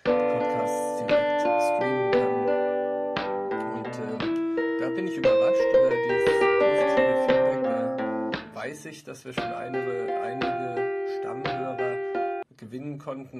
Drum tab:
BD |o--o--o--o--|o--o--o--o--|o--o--o--o--|